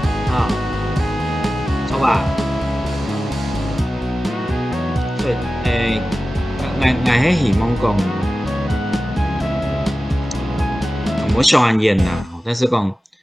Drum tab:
CC |x-x-x-x-x-x-x-x-|x-x-x-x-x-x-x-x-|----------------|----------------|
HH |----------------|----------------|o-o-o-o-o-o-o-o-|o-o-o-o-o-o-o-o-|
SD |----o-------o---|----o-----------|----o-------o---|----o-------o---|
BD |o-oo----o-----o-|--oo------------|o-----o---o-----|o-----o---o-----|

CC |----------------|----------------|------x---------|
HH |o-o-o-o-o-o-o-o-|o-o-o-o-o-o-o-o-|----------------|
SD |----o-----o-o---|----o-------o-oo|o---------------|
BD |o-----o---o---o-|------o---o-----|o-----o---------|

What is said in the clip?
吓，错吧？系啊，嗯，所以诶，我我我喺希望讲，嗯，我冇创业啦，但是讲，